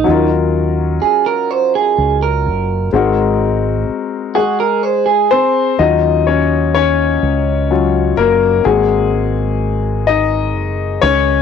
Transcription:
<<
  \new Staff \with { instrumentName = "Clean electric guitar" } { \time 6/8 \key ees \dorian \tempo 4. = 42 ees'16 r8. aes'16 bes'16 c''16 aes'8 bes'8. | r4. ges'16 bes'16 c''16 aes'8. | r2. | r2. | }
  \new Staff \with { instrumentName = "Grand piano" } { \time 6/8 \key ees \dorian << { <ges des' ees' f' bes'>2. | <aes c' ees' ges' bes'>4. <aes aes'>4 <c' c''>8 | <ees' ees''>8 <des' des''>8 <des' des''>4. <bes bes'>8 | <aes aes'>4. <ees' ees''>4 <des' des''>8 | } \\ { r2. | r2. | <ges des' f'>8 r4. <ges des' f'>8 r8 | <bes c' ges'>4. r4. | } >> }
  \new Staff \with { instrumentName = "Fingered electric bass" } { \clef bass \time 6/8 \key ees \dorian ees,4 r4 des,8 ges,,8 | aes,,4 r2 | ees,4. des,4 ges,,8 | aes,,2 ges,,8 des,8 | }
>>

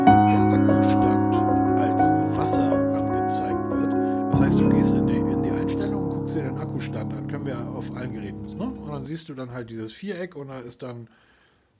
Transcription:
<<
  \new Staff \with { instrumentName = "Grand piano" } { \time 4/4 \key des \major \tempo 4 = 50 \tuplet 3/2 { r8 ges'8 des''8 ges'8 f'8 ges'8 ges''8 ges'8 des''8 ges'8 f'8 ges'8 } | r1 | }
  \new Staff \with { instrumentName = "Grand piano" } { \time 4/4 \key des \major <aes, ges''>8 des'4 des'8 ees8 des'4 des'8 | <des, aes, f aes bes des'>1 | }
>>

